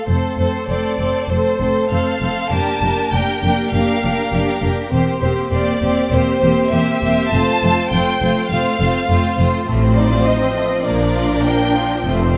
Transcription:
0.07 double bass section F1, cello section F2, viola section A3 C4, violin section A4 C5
0.38 double bass section F1, cello section F2, viola section A3 C4, violin section A4 C5
0.68 double bass section F1, cello section F2, viola section A3 C4, violin section A4 C5 D5
0.99 double bass section F1, cello section F2, viola section A3 C4, violin section A4 C5
1.28 double bass section F1, cello section F2, viola section A3 C4, violin section A4 C5
1.60 double bass section F1, cello section F2, viola section A3 C4, violin section A4 C5
1.91 double bass section F1, cello section F2, viola section A3 C4, violin section A4 C5 F5
2.21 double bass section F1, cello section F2, viola section A3 C4, violin section A4 C5
2.51 double bass section F1, cello section F2, viola section A#3 D4, violin section G4 A#4 A5
2.82 double bass section F1, cello section F2, viola section A#3 D4, violin section G4 A#4
3.13 double bass section F1, cello section F2, viola section A#3 D4, violin section G4 A#4 G5
3.43 double bass section F1, cello section F2, viola section A#3 D4, violin section G4 A#4
3.73 double bass section F1, cello section F2, viola section A#3 D4, violin section G4 A#4 F5
4.03 double bass section F1, cello section F2, viola section A#3 D4, violin section G4 A#4
4.32 double bass section F1, cello section F2, viola section A#3 D4, violin section G4 A#4
4.62 double bass section F1, cello section F2, viola section A#3 D4, violin section G4 A#4
4.92 double bass section E1, cello section E2, viola section A#3 C4, violin section G4 C5
5.22 double bass section E1, cello section E2, viola section A#3 C4, violin section G4 C5
5.51 double bass section E1, cello section E2, viola section A#3 C4, violin section G4 C5 D5
5.81 double bass section E1, cello section E2, viola section A#3 C4, violin section G4 C5
6.11 double bass section E1, cello section E2, viola section A#3 C4, violin section G4 C5
6.42 double bass section E1, cello section E2, viola section A#3 C4, violin section G4 C5
6.71 double bass section E1, cello section E2, viola section A#3 C4, violin section G4 C5 E5
7.02 double bass section E1, cello section E2, viola section A#3 C4, violin section G4 C5
7.32 double bass section F1, cello section F2, viola section A3 C4, violin section F4 C5 A5
7.63 double bass section F1, cello section F2, viola section A3 C4, violin section F4 C5
7.91 double bass section F1, cello section F2, viola section A3 C4, violin section F4 C5 G5
8.21 double bass section F1, cello section F2, viola section A3 C4, violin section F4 C5
8.49 double bass section F1, cello section F2, viola section A3 C4, violin section F4 C5 F5
8.80 double bass section F1, cello section F2, viola section A3 C4, violin section F4 C5
9.09 double bass section F1, cello section F2, viola section A3 C4, violin section F4 C5
9.38 double bass section F1, cello section F2, viola section A3 C4, violin section F4 C5
9.68 double bass section A1, cello section A2, viola section F3 C4, violin section A3 C5
9.83 violin section C4
9.97 violin section D#4 D5
10.12 violin section F4
10.27 violin section D#4 D#5
10.42 violin section C4
10.56 violin section A3
10.70 violin section C4
10.85 double bass section A#1, cello section A#2, violin section A#3 A#4 D5, viola section D4
11.01 violin section D4
11.17 violin section F4
11.32 violin section D4
11.47 violin section A#3 G5
11.64 violin section D4
11.78 violin section F4
11.93 violin section D4
12.06 double bass section F1, cello section F2, violin section A3 C5, viola section C4
12.22 violin section C4

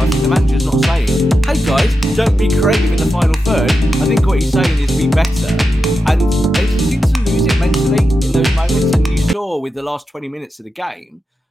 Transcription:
0.00 tine electric piano F3 A3 D4 D#4 G4, closed hi-hat
0.12 fingered electric bass C3, tine electric piano D#3 A#3 C4 D4 G4, finger snap, open hi-hat
0.24 fingered electric bass C3, closed hi-hat
0.36 fingered electric bass C2, kick, closed hi-hat
0.48 tine electric piano D#3 A#3 C4 D4 G4, closed hi-hat
0.60 fingered electric bass C3, open hi-hat
0.72 fingered electric bass C3, tine electric piano D#3 A#3 C4 D4 G4, closed hi-hat
0.83 fingered electric bass C2, kick, clap, closed hi-hat
0.96 closed hi-hat
1.07 fingered electric bass C3, tine electric piano F3 A3 C4 D4 A4, open hi-hat
1.20 fingered electric bass C3, closed hi-hat
1.31 kick, closed hi-hat
1.44 finger snap, closed hi-hat
1.55 fingered electric bass A1, open hi-hat
1.67 fingered electric bass A1, clap, closed hi-hat
1.79 fingered electric bass D2, kick, clap, closed hi-hat
1.91 closed hi-hat
2.02 fingered electric bass A1, tine electric piano F3 A3 C4 D4 A4, finger snap, open hi-hat
2.15 fingered electric bass A1, closed hi-hat
2.26 fingered electric bass G2, kick, closed hi-hat
2.38 tine electric piano G3 A#3 D4 F4 A4, closed hi-hat
2.50 fingered electric bass G1, open hi-hat
2.62 fingered electric bass G1, tine electric piano G3 A#3 D4 F4 A4, closed hi-hat
2.74 fingered electric bass G2, kick, clap, closed hi-hat
2.87 closed hi-hat
2.97 fingered electric bass D#2, tine electric piano F3 A3 D4 D#4 G4, open hi-hat
3.10 fingered electric bass A#1, closed hi-hat
3.22 fingered electric bass D#2, kick, closed hi-hat
3.34 finger snap, closed hi-hat
3.45 fingered electric bass A#1, tine electric piano F3 A3 D4 D#4 G4, open hi-hat
3.58 fingered electric bass A#1, closed hi-hat
3.69 fingered electric bass D#2, kick, clap, closed hi-hat
3.82 tine electric piano F3 A3 D4 D#4 G4, closed hi-hat
3.93 fingered electric bass C3, tine electric piano D#3 A#3 C4 D4 G4, finger snap, open hi-hat
4.06 fingered electric bass C3, closed hi-hat
4.17 fingered electric bass C2, kick, closed hi-hat
4.29 tine electric piano D#3 A#3 C4 D4 G4, closed hi-hat
4.41 fingered electric bass C3, open hi-hat
4.53 fingered electric bass C3, tine electric piano D#3 A#3 C4 D4 G4, closed hi-hat
4.64 fingered electric bass C2, kick, clap, closed hi-hat
4.77 closed hi-hat
4.88 fingered electric bass C3, tine electric piano F3 A3 C4 D4 A4, open hi-hat
5.01 fingered electric bass C3, closed hi-hat
5.12 fingered electric bass D2, kick, closed hi-hat
5.25 finger snap, closed hi-hat
5.36 fingered electric bass A1, open hi-hat
5.48 fingered electric bass A1, clap, closed hi-hat
5.60 fingered electric bass D2, kick, clap, closed hi-hat
5.72 closed hi-hat
5.83 fingered electric bass A1, tine electric piano F3 A3 C4 D4 A4, finger snap, open hi-hat
5.96 fingered electric bass A1, closed hi-hat
6.08 fingered electric bass G2, kick, closed hi-hat
6.20 tine electric piano G3 A#3 D4 F4 A4, closed hi-hat
6.31 fingered electric bass G1, open hi-hat
6.43 fingered electric bass G1, tine electric piano G3 A#3 D4 F4 A4, closed hi-hat
6.55 fingered electric bass G2, kick, clap, closed hi-hat
6.68 closed hi-hat
6.78 fingered electric bass D#2, tine electric piano F3 A3 D4 D#4 G4, open hi-hat
6.91 fingered electric bass A#1, closed hi-hat
7.03 fingered electric bass D#2, kick, closed hi-hat
7.15 finger snap, closed hi-hat
7.26 fingered electric bass A#1, tine electric piano F3 A3 D4 D#4 G4, open hi-hat
7.39 fingered electric bass A#1, closed hi-hat
7.50 kick, clap, closed hi-hat
7.62 tine electric piano F3 A3 D4 D#4 G4, closed hi-hat
7.74 fingered electric bass C3, tine electric piano D#3 A#3 C4 D4 G4, finger snap, open hi-hat
7.86 fingered electric bass C3, closed hi-hat
7.98 fingered electric bass C2, kick, closed hi-hat
8.10 tine electric piano D#3 A#3 C4 D4 G4, closed hi-hat
8.22 fingered electric bass C3, open hi-hat
8.34 fingered electric bass C3, tine electric piano D#3 A#3 C4 D4 G4, closed hi-hat
8.45 fingered electric bass C2, finger snap, kick, clap, closed hi-hat
8.58 closed hi-hat
8.69 fingered electric bass C3, tine electric piano F3 A3 C4 D4 A4, open hi-hat
8.82 fingered electric bass C3, closed hi-hat
8.93 fingered electric bass D2, kick, closed hi-hat
9.05 finger snap, closed hi-hat
9.17 fingered electric bass A1, open hi-hat
9.29 fingered electric bass A1, tine electric piano F3 A3 C4 D4 A4, clap, closed hi-hat

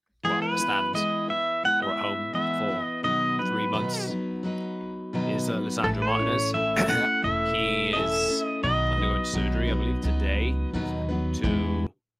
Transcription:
0.23 steel-string acoustic guitar E3 G#3 B3 E4 B4, pedal steel guitar G#4
0.42 pedal steel guitar B4
0.58 steel-string acoustic guitar B3 E4 B4
0.93 steel-string acoustic guitar E3 G#3 B3 E4 B4, pedal steel guitar D#5
1.28 steel-string acoustic guitar B3 E4 B4, pedal steel guitar E5
1.63 steel-string acoustic guitar G#3 B3 E4 B4, pedal steel guitar F#5
1.82 pedal steel guitar E5
2.33 steel-string acoustic guitar E3 G#3 B3 E4 B4, pedal steel guitar E5
2.68 steel-string acoustic guitar B3 E4 B4
2.81 pedal steel guitar D#5
3.03 steel-string acoustic guitar B2 D#3 F#3 B3 D#4 B4, pedal steel guitar D#5
3.38 steel-string acoustic guitar F#3 B3 D#4 B4, pedal steel guitar B4
3.73 steel-string acoustic guitar B2 D#3 F#3 B3 D#4 B4
4.08 steel-string acoustic guitar F#3 B3 D#4 B4
4.43 steel-string acoustic guitar F#3 B3 D#4 B4
5.13 steel-string acoustic guitar B2 D#3 F#3 B3 D#4 B4
5.49 steel-string acoustic guitar F#3 B3 D#4 B4
5.84 upright bass A1, steel-string acoustic guitar A2 E3 A3 C#4 E4 A4, pedal steel guitar A4
6.02 pedal steel guitar C#5
6.18 steel-string acoustic guitar A3 C#4 E4 A4
6.54 steel-string acoustic guitar A2 E3 A3 C#4 E4 A4, pedal steel guitar E5
6.88 steel-string acoustic guitar A3 C#4 E4 A4, pedal steel guitar F#5
7.22 upright bass E1, steel-string acoustic guitar A3 C#4 E4 A4, pedal steel guitar E5
7.93 steel-string acoustic guitar A2 E3 A3 C#4 E4 A4, pedal steel guitar E5
8.28 steel-string acoustic guitar A3 C#4 E4 A4
8.44 pedal steel guitar D#5
8.63 upright bass B1, steel-string acoustic guitar B2 D#3 F#3 B3 D#4 B4, pedal steel guitar D#5
8.97 steel-string acoustic guitar F#3 B3 D#4 B4
9.33 upright bass B1, steel-string acoustic guitar B2 D#3 F#3 B3 D#4 B4
9.67 steel-string acoustic guitar F#3 B3 D#4 B4
10.03 upright bass C#2, steel-string acoustic guitar F#3 B3 D#4 B4
10.73 upright bass D#2, steel-string acoustic guitar B2 D#3 F#3 B3 D#4 B4
11.09 steel-string acoustic guitar F#3 B3 D#4 B4
11.44 upright bass E2, steel-string acoustic guitar E3 G#3 B3 E4 B4, kick, closed hi-hat

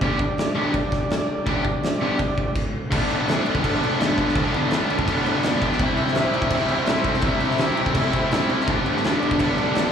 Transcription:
0.00 overdriven electric guitar G2 D3 G3 B3, transistor combo organ D4 G4 D5, kick, crash
0.04 overdriven electric guitar D4 G4
0.19 kick
0.38 snare, crash
0.55 overdriven electric guitar G2 D3 G3 B3 D4 G4
0.74 kick, crash
0.92 kick, snare
1.10 snare, crash
1.46 overdriven electric guitar G2 D3 G3 B3 D4 G4, kick, crash
1.65 kick
1.83 snare, crash
2.01 overdriven electric guitar G2 D3 G3 B3 D4 G4
2.19 kick, crash
2.38 kick
2.56 kick, crash
2.91 overdriven electric guitar G2 D3 G3 B3 D4, kick, crash
3.10 crash
3.27 overdriven electric guitar D3 G3 B3 D4, snare, crash
3.46 crash
3.55 kick
3.62 overdriven electric guitar D3 G3 B3 D4, kick, crash
3.81 overdriven electric guitar G3 B3 D4, crash
3.98 overdriven electric guitar G2 D3 G3 B3 D4, snare, crash
4.17 overdriven electric guitar G3 B3 D4, kick, crash
4.28 snare
4.35 overdriven electric guitar G2 D3 G3 B3, kick, crash
4.40 overdriven electric guitar D4
4.54 crash
4.71 overdriven electric guitar D3 G3 B3, snare, crash
4.76 overdriven electric guitar D4
4.90 crash
4.99 kick
5.08 overdriven electric guitar D3 G3 B3 D4, kick, crash
5.26 overdriven electric guitar B3 D4, crash
5.31 overdriven electric guitar G3
5.43 overdriven electric guitar G2 D3 G3 B3, snare, crash
5.48 overdriven electric guitar D4
5.62 overdriven electric guitar B3 D4, kick, crash
5.67 overdriven electric guitar G3
5.72 snare
5.79 overdriven electric guitar C3 G3, kick, crash
5.83 overdriven electric guitar C4 E4
5.97 crash
6.08 snare
6.15 overdriven electric guitar C3 G3, snare, crash
6.19 overdriven electric guitar C4 E4
6.34 crash
6.42 kick
6.51 overdriven electric guitar C3 G3, kick, crash
6.55 overdriven electric guitar C4 E4
6.68 overdriven electric guitar E4, crash
6.73 overdriven electric guitar G3 C4
6.86 overdriven electric guitar C3 G3, snare, crash
6.91 overdriven electric guitar C4 E4
7.04 overdriven electric guitar E4, kick, crash
7.10 overdriven electric guitar G3 C4
7.14 snare
7.22 overdriven electric guitar C3, kick, crash
7.26 overdriven electric guitar G3 C4 E4
7.40 crash
7.51 snare
7.58 overdriven electric guitar C3 G3, snare, crash
7.64 overdriven electric guitar C4 E4
7.77 crash
7.86 kick
7.94 overdriven electric guitar C3 G3, kick, crash
7.99 overdriven electric guitar C4 E4
8.13 overdriven electric guitar C4 E4, kick, crash
8.18 overdriven electric guitar G3
8.32 overdriven electric guitar C3 G3, snare, crash
8.36 overdriven electric guitar C4 E4
8.49 overdriven electric guitar C4 E4, crash
8.55 overdriven electric guitar G3
8.61 snare
8.67 overdriven electric guitar G2 D3 G3 B3 D4, transistor combo organ D4 G4, kick, crash
8.72 transistor combo organ B4
8.86 crash
8.97 snare
9.03 overdriven electric guitar D3 G3 B3 D4, snare, crash
9.22 crash
9.31 kick
9.39 overdriven electric guitar D3 G3, kick, crash
9.44 overdriven electric guitar B3 D4
9.58 overdriven electric guitar B3 D4, crash
9.63 overdriven electric guitar G3
9.75 overdriven electric guitar G2 D3 G3, snare, crash
9.79 overdriven electric guitar B3 D4

